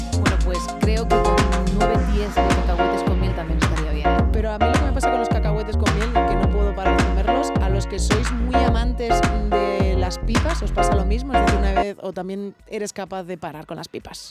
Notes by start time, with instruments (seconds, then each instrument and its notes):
Already playing: ambient pad F3 G#4 C5 F5
0.13 analog synth bass F2, closed hi-hat, shaker
0.26 analog synth bass G#1, synth arpeggio sound G#6, kick, snare, clap, closed hi-hat, shaker
0.41 closed hi-hat, shaker
0.55 synth arpeggio sound C6, open hi-hat, shaker
0.68 synth arpeggio sound F5, closed hi-hat, shaker
0.82 synth arpeggio sound F3, kick, closed hi-hat, shaker
0.97 analog synth bass G#1, synth arpeggio sound F3, closed hi-hat, shaker
1.10 analog synth bass F1, grand piano C4 F4 G#4 F5, synth arpeggio sound G#4, open hi-hat, shaker
1.24 analog synth bass G#1, grand piano C4 F4 G#4 G#5, closed hi-hat, shaker
1.38 analog synth bass F1, kick, snare, clap, closed hi-hat, shaker
1.53 synth arpeggio sound F5, clap, closed hi-hat, shaker
1.67 analog synth bass F1, synth arpeggio sound F3, open hi-hat, shaker
1.80 grand piano C4 F4 G#4 F5, synth arpeggio sound F5, closed hi-hat, shaker
1.95 analog synth bass A#1, kick, downlifter
2.36 analog synth bass A#1, grand piano C#4 F4 A#4 F5
2.50 analog synth bass A#1, kick, snare, clap
2.78 grand piano C#4 F4 A#4 F5
3.07 analog synth bass A#2, kick
3.21 analog synth bass A#2
3.49 analog synth bass A#1
3.62 analog synth bass A#2, kick, snare, clap
3.77 clap
3.91 analog synth bass A#1
4.05 analog synth bass A#1, grand piano C#4 F4 A#4 F5
4.19 analog synth bass D#2, kick
4.61 analog synth bass D#2, grand piano D#4 F#4 A#4 F5
4.74 analog synth bass D#2, kick, snare, clap
5.03 grand piano D#4 F#4 A#4 F5
5.31 analog synth bass D#3, kick
5.45 analog synth bass D#3
5.73 analog synth bass D#2
5.86 analog synth bass D#3, kick, snare, clap
6.01 clap
6.15 analog synth bass A#1, grand piano C#4 F4 A#4 F5
6.29 analog synth bass F1
6.43 analog synth bass A#1, kick
6.85 analog synth bass A#1, grand piano C#4 F4 A#4 F5
6.99 analog synth bass A#1, kick, snare, clap
7.27 grand piano C#4 F4 A#4 F5
7.56 analog synth bass A#2, kick
7.69 analog synth bass A#2
7.97 analog synth bass A#1
8.10 analog synth bass A#2, kick, snare, clap
8.26 clap
8.40 analog synth bass A#1
8.53 analog synth bass C2, grand piano C#4 F4 A#4 F5
8.68 analog synth bass F1, kick
9.09 analog synth bass F1, grand piano C4 F4 G#4 F5
9.23 analog synth bass F1, kick, snare, clap
9.51 grand piano C4 F4 G#4 F5
9.80 analog synth bass F2, kick
9.94 analog synth bass F2
10.22 analog synth bass F1
10.35 analog synth bass F2, kick, snare, clap
10.50 clap
10.64 analog synth bass F1
10.78 analog synth bass F1, grand piano C4 F4 G#4 F5
10.92 analog synth bass A#1, kick
11.34 analog synth bass A#1, grand piano C#4 F4 A#4 F5
11.47 analog synth bass A#1, kick, snare, clap
11.76 grand piano C#4 F4 A#4 F5